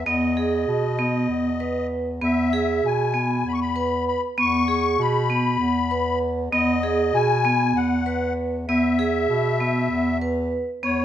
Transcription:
0, 0, Header, 1, 4, 480
1, 0, Start_track
1, 0, Key_signature, 4, "major"
1, 0, Tempo, 615385
1, 51, Time_signature, 7, 3, 24, 8
1, 8618, End_track
2, 0, Start_track
2, 0, Title_t, "Accordion"
2, 0, Program_c, 0, 21
2, 43, Note_on_c, 0, 75, 71
2, 1457, Note_off_c, 0, 75, 0
2, 1743, Note_on_c, 0, 76, 84
2, 2231, Note_on_c, 0, 80, 80
2, 2232, Note_off_c, 0, 76, 0
2, 2715, Note_off_c, 0, 80, 0
2, 2716, Note_on_c, 0, 83, 86
2, 2755, Note_off_c, 0, 83, 0
2, 2755, Note_on_c, 0, 85, 78
2, 2805, Note_off_c, 0, 85, 0
2, 2821, Note_on_c, 0, 83, 83
2, 3157, Note_off_c, 0, 83, 0
2, 3183, Note_on_c, 0, 83, 80
2, 3289, Note_off_c, 0, 83, 0
2, 3433, Note_on_c, 0, 85, 104
2, 3908, Note_on_c, 0, 83, 88
2, 3916, Note_off_c, 0, 85, 0
2, 4827, Note_off_c, 0, 83, 0
2, 5084, Note_on_c, 0, 75, 91
2, 5573, Note_on_c, 0, 80, 104
2, 5581, Note_off_c, 0, 75, 0
2, 6055, Note_on_c, 0, 78, 76
2, 6065, Note_off_c, 0, 80, 0
2, 6500, Note_off_c, 0, 78, 0
2, 6771, Note_on_c, 0, 76, 96
2, 7939, Note_off_c, 0, 76, 0
2, 8455, Note_on_c, 0, 73, 78
2, 8618, Note_off_c, 0, 73, 0
2, 8618, End_track
3, 0, Start_track
3, 0, Title_t, "Vibraphone"
3, 0, Program_c, 1, 11
3, 48, Note_on_c, 1, 59, 91
3, 232, Note_off_c, 1, 59, 0
3, 288, Note_on_c, 1, 68, 68
3, 655, Note_off_c, 1, 68, 0
3, 770, Note_on_c, 1, 59, 75
3, 1136, Note_off_c, 1, 59, 0
3, 1250, Note_on_c, 1, 71, 58
3, 1616, Note_off_c, 1, 71, 0
3, 1728, Note_on_c, 1, 59, 85
3, 1912, Note_off_c, 1, 59, 0
3, 1974, Note_on_c, 1, 68, 69
3, 2339, Note_off_c, 1, 68, 0
3, 2448, Note_on_c, 1, 59, 65
3, 2814, Note_off_c, 1, 59, 0
3, 2931, Note_on_c, 1, 71, 66
3, 3296, Note_off_c, 1, 71, 0
3, 3413, Note_on_c, 1, 59, 86
3, 3595, Note_off_c, 1, 59, 0
3, 3651, Note_on_c, 1, 68, 66
3, 4016, Note_off_c, 1, 68, 0
3, 4132, Note_on_c, 1, 59, 71
3, 4496, Note_off_c, 1, 59, 0
3, 4612, Note_on_c, 1, 71, 71
3, 4976, Note_off_c, 1, 71, 0
3, 5091, Note_on_c, 1, 59, 94
3, 5273, Note_off_c, 1, 59, 0
3, 5330, Note_on_c, 1, 68, 76
3, 5694, Note_off_c, 1, 68, 0
3, 5808, Note_on_c, 1, 59, 83
3, 6173, Note_off_c, 1, 59, 0
3, 6288, Note_on_c, 1, 71, 58
3, 6653, Note_off_c, 1, 71, 0
3, 6777, Note_on_c, 1, 59, 91
3, 6956, Note_off_c, 1, 59, 0
3, 7011, Note_on_c, 1, 68, 67
3, 7375, Note_off_c, 1, 68, 0
3, 7491, Note_on_c, 1, 59, 65
3, 7855, Note_off_c, 1, 59, 0
3, 7968, Note_on_c, 1, 71, 59
3, 8333, Note_off_c, 1, 71, 0
3, 8449, Note_on_c, 1, 59, 79
3, 8618, Note_off_c, 1, 59, 0
3, 8618, End_track
4, 0, Start_track
4, 0, Title_t, "Bass clarinet"
4, 0, Program_c, 2, 71
4, 44, Note_on_c, 2, 40, 88
4, 497, Note_off_c, 2, 40, 0
4, 530, Note_on_c, 2, 47, 92
4, 980, Note_off_c, 2, 47, 0
4, 1008, Note_on_c, 2, 40, 77
4, 1699, Note_off_c, 2, 40, 0
4, 1729, Note_on_c, 2, 40, 81
4, 2180, Note_off_c, 2, 40, 0
4, 2210, Note_on_c, 2, 47, 87
4, 2660, Note_off_c, 2, 47, 0
4, 2696, Note_on_c, 2, 40, 77
4, 3275, Note_off_c, 2, 40, 0
4, 3408, Note_on_c, 2, 40, 86
4, 3858, Note_off_c, 2, 40, 0
4, 3889, Note_on_c, 2, 47, 97
4, 4338, Note_off_c, 2, 47, 0
4, 4363, Note_on_c, 2, 40, 82
4, 5055, Note_off_c, 2, 40, 0
4, 5082, Note_on_c, 2, 40, 87
4, 5534, Note_off_c, 2, 40, 0
4, 5562, Note_on_c, 2, 47, 94
4, 6014, Note_off_c, 2, 47, 0
4, 6043, Note_on_c, 2, 40, 85
4, 6734, Note_off_c, 2, 40, 0
4, 6764, Note_on_c, 2, 40, 81
4, 7215, Note_off_c, 2, 40, 0
4, 7247, Note_on_c, 2, 47, 89
4, 7696, Note_off_c, 2, 47, 0
4, 7728, Note_on_c, 2, 40, 87
4, 8312, Note_off_c, 2, 40, 0
4, 8444, Note_on_c, 2, 40, 73
4, 8618, Note_off_c, 2, 40, 0
4, 8618, End_track
0, 0, End_of_file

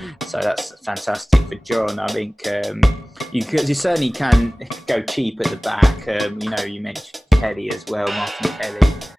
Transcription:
0, 0, Header, 1, 2, 480
1, 0, Start_track
1, 0, Tempo, 748130
1, 1335, Time_signature, 4, 2, 24, 8
1, 5878, End_track
2, 0, Start_track
2, 0, Title_t, "Drums"
2, 134, Note_on_c, 9, 42, 73
2, 198, Note_off_c, 9, 42, 0
2, 268, Note_on_c, 9, 42, 52
2, 333, Note_off_c, 9, 42, 0
2, 371, Note_on_c, 9, 42, 89
2, 435, Note_off_c, 9, 42, 0
2, 619, Note_on_c, 9, 42, 65
2, 683, Note_off_c, 9, 42, 0
2, 737, Note_on_c, 9, 42, 47
2, 801, Note_off_c, 9, 42, 0
2, 851, Note_on_c, 9, 42, 86
2, 853, Note_on_c, 9, 36, 114
2, 858, Note_on_c, 9, 37, 99
2, 915, Note_off_c, 9, 42, 0
2, 918, Note_off_c, 9, 36, 0
2, 922, Note_off_c, 9, 37, 0
2, 1103, Note_on_c, 9, 42, 70
2, 1167, Note_off_c, 9, 42, 0
2, 1208, Note_on_c, 9, 42, 58
2, 1272, Note_off_c, 9, 42, 0
2, 1337, Note_on_c, 9, 42, 87
2, 1401, Note_off_c, 9, 42, 0
2, 1567, Note_on_c, 9, 42, 69
2, 1631, Note_off_c, 9, 42, 0
2, 1691, Note_on_c, 9, 42, 58
2, 1755, Note_off_c, 9, 42, 0
2, 1816, Note_on_c, 9, 36, 109
2, 1817, Note_on_c, 9, 37, 123
2, 1822, Note_on_c, 9, 42, 93
2, 1880, Note_off_c, 9, 36, 0
2, 1881, Note_off_c, 9, 37, 0
2, 1886, Note_off_c, 9, 42, 0
2, 2054, Note_on_c, 9, 42, 70
2, 2119, Note_off_c, 9, 42, 0
2, 2187, Note_on_c, 9, 42, 54
2, 2251, Note_off_c, 9, 42, 0
2, 2294, Note_on_c, 9, 42, 90
2, 2358, Note_off_c, 9, 42, 0
2, 2540, Note_on_c, 9, 42, 66
2, 2605, Note_off_c, 9, 42, 0
2, 2658, Note_on_c, 9, 42, 47
2, 2723, Note_off_c, 9, 42, 0
2, 2771, Note_on_c, 9, 42, 90
2, 2776, Note_on_c, 9, 36, 106
2, 2778, Note_on_c, 9, 37, 101
2, 2835, Note_off_c, 9, 42, 0
2, 2840, Note_off_c, 9, 36, 0
2, 2842, Note_off_c, 9, 37, 0
2, 3026, Note_on_c, 9, 42, 68
2, 3091, Note_off_c, 9, 42, 0
2, 3133, Note_on_c, 9, 42, 59
2, 3197, Note_off_c, 9, 42, 0
2, 3259, Note_on_c, 9, 42, 93
2, 3323, Note_off_c, 9, 42, 0
2, 3489, Note_on_c, 9, 42, 76
2, 3500, Note_on_c, 9, 37, 69
2, 3553, Note_off_c, 9, 42, 0
2, 3564, Note_off_c, 9, 37, 0
2, 3615, Note_on_c, 9, 42, 56
2, 3679, Note_off_c, 9, 42, 0
2, 3738, Note_on_c, 9, 36, 108
2, 3742, Note_on_c, 9, 37, 118
2, 3746, Note_on_c, 9, 42, 99
2, 3802, Note_off_c, 9, 36, 0
2, 3806, Note_off_c, 9, 37, 0
2, 3811, Note_off_c, 9, 42, 0
2, 3977, Note_on_c, 9, 42, 74
2, 4041, Note_off_c, 9, 42, 0
2, 4112, Note_on_c, 9, 42, 47
2, 4176, Note_off_c, 9, 42, 0
2, 4218, Note_on_c, 9, 42, 95
2, 4282, Note_off_c, 9, 42, 0
2, 4462, Note_on_c, 9, 42, 64
2, 4526, Note_off_c, 9, 42, 0
2, 4582, Note_on_c, 9, 42, 48
2, 4646, Note_off_c, 9, 42, 0
2, 4695, Note_on_c, 9, 42, 83
2, 4696, Note_on_c, 9, 36, 112
2, 4702, Note_on_c, 9, 37, 98
2, 4759, Note_off_c, 9, 42, 0
2, 4760, Note_off_c, 9, 36, 0
2, 4766, Note_off_c, 9, 37, 0
2, 4949, Note_on_c, 9, 42, 73
2, 5013, Note_off_c, 9, 42, 0
2, 5050, Note_on_c, 9, 42, 55
2, 5114, Note_off_c, 9, 42, 0
2, 5175, Note_on_c, 9, 49, 99
2, 5239, Note_off_c, 9, 49, 0
2, 5305, Note_on_c, 9, 42, 58
2, 5369, Note_off_c, 9, 42, 0
2, 5410, Note_on_c, 9, 42, 80
2, 5421, Note_on_c, 9, 37, 67
2, 5475, Note_off_c, 9, 42, 0
2, 5485, Note_off_c, 9, 37, 0
2, 5536, Note_on_c, 9, 42, 58
2, 5600, Note_off_c, 9, 42, 0
2, 5657, Note_on_c, 9, 36, 119
2, 5660, Note_on_c, 9, 37, 127
2, 5665, Note_on_c, 9, 42, 95
2, 5721, Note_off_c, 9, 36, 0
2, 5725, Note_off_c, 9, 37, 0
2, 5730, Note_off_c, 9, 42, 0
2, 5783, Note_on_c, 9, 42, 66
2, 5847, Note_off_c, 9, 42, 0
2, 5878, End_track
0, 0, End_of_file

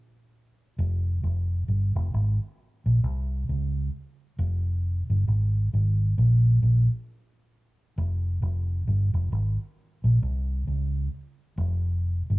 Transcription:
0, 0, Header, 1, 2, 480
1, 0, Start_track
1, 0, Key_signature, -4, "minor"
1, 0, Tempo, 899550
1, 418, Time_signature, 4, 2, 24, 8
1, 6609, End_track
2, 0, Start_track
2, 0, Title_t, "Fingered electric bass"
2, 0, Program_c, 0, 33
2, 420, Note_on_c, 0, 29, 101
2, 629, Note_off_c, 0, 29, 0
2, 660, Note_on_c, 0, 29, 82
2, 869, Note_off_c, 0, 29, 0
2, 898, Note_on_c, 0, 31, 83
2, 1023, Note_off_c, 0, 31, 0
2, 1044, Note_on_c, 0, 29, 88
2, 1128, Note_off_c, 0, 29, 0
2, 1142, Note_on_c, 0, 32, 85
2, 1265, Note_off_c, 0, 32, 0
2, 1526, Note_on_c, 0, 34, 84
2, 1609, Note_off_c, 0, 34, 0
2, 1622, Note_on_c, 0, 36, 83
2, 1830, Note_off_c, 0, 36, 0
2, 1864, Note_on_c, 0, 37, 78
2, 2071, Note_off_c, 0, 37, 0
2, 2340, Note_on_c, 0, 29, 101
2, 2674, Note_off_c, 0, 29, 0
2, 2720, Note_on_c, 0, 31, 72
2, 2806, Note_off_c, 0, 31, 0
2, 2817, Note_on_c, 0, 32, 78
2, 3027, Note_off_c, 0, 32, 0
2, 3060, Note_on_c, 0, 32, 82
2, 3269, Note_off_c, 0, 32, 0
2, 3296, Note_on_c, 0, 34, 93
2, 3507, Note_off_c, 0, 34, 0
2, 3534, Note_on_c, 0, 34, 72
2, 3660, Note_off_c, 0, 34, 0
2, 4256, Note_on_c, 0, 29, 100
2, 4467, Note_off_c, 0, 29, 0
2, 4493, Note_on_c, 0, 29, 84
2, 4705, Note_off_c, 0, 29, 0
2, 4735, Note_on_c, 0, 31, 86
2, 4861, Note_off_c, 0, 31, 0
2, 4876, Note_on_c, 0, 29, 78
2, 4963, Note_off_c, 0, 29, 0
2, 4976, Note_on_c, 0, 32, 88
2, 5101, Note_off_c, 0, 32, 0
2, 5358, Note_on_c, 0, 34, 85
2, 5444, Note_off_c, 0, 34, 0
2, 5456, Note_on_c, 0, 36, 89
2, 5667, Note_off_c, 0, 36, 0
2, 5696, Note_on_c, 0, 37, 81
2, 5907, Note_off_c, 0, 37, 0
2, 6178, Note_on_c, 0, 29, 112
2, 6513, Note_off_c, 0, 29, 0
2, 6563, Note_on_c, 0, 31, 83
2, 6609, Note_off_c, 0, 31, 0
2, 6609, End_track
0, 0, End_of_file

